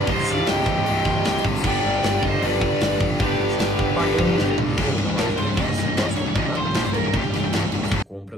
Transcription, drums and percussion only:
0.07 kick loud
0.07 open hi-hat medium
0.46 snare loud
0.46 open hi-hat medium
0.66 kick medium
0.86 open hi-hat medium
1.05 kick medium
1.25 snare loud
1.25 open hi-hat medium
1.45 kick medium
1.64 kick loud
1.64 crash loud
2.03 snare loud
2.03 open hi-hat medium
2.23 kick medium
2.42 open hi-hat medium
2.61 kick loud
2.81 snare loud
2.81 open hi-hat medium
3.00 kick medium
3.20 kick loud
3.20 open hi-hat medium
3.59 snare loud
3.59 open hi-hat medium
3.79 kick medium
3.99 open hi-hat medium
4.19 kick loud
4.38 snare medium
4.58 floor tom loud
4.78 kick loud
4.78 crash loud
4.78 crash medium
4.98 crash medium
5.18 snare loud
5.18 crash medium
5.38 crash medium
5.57 kick loud
5.57 crash medium
5.78 snare soft
5.78 crash medium
5.97 snare loud
5.97 crash medium
6.16 crash medium
6.35 kick loud
6.35 crash medium
6.55 crash medium
6.74 snare loud
6.74 crash medium
6.94 crash medium
7.14 kick loud
7.14 crash medium
7.34 snare soft
7.34 crash medium
7.53 snare loud
7.53 crash medium
7.72 crash medium
7.92 kick loud
7.92 crash medium

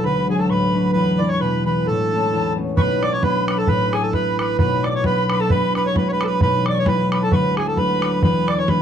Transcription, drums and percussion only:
2.77 bodhran medium
3.03 bodhran medium
3.23 bodhran medium
3.48 bodhran medium
3.67 bodhran medium
3.93 bodhran medium
4.13 bodhran medium
4.39 bodhran medium
4.59 bodhran medium
4.84 bodhran medium
5.04 bodhran medium
5.30 bodhran medium
5.50 bodhran medium
5.75 bodhran soft
5.96 bodhran medium
6.21 bodhran medium
6.41 bodhran medium
6.66 bodhran medium
6.86 bodhran medium
7.12 bodhran medium
7.32 bodhran medium
7.57 bodhran medium
7.77 bodhran medium
8.02 bodhran medium
8.23 bodhran medium
8.48 bodhran medium
8.68 bodhran medium

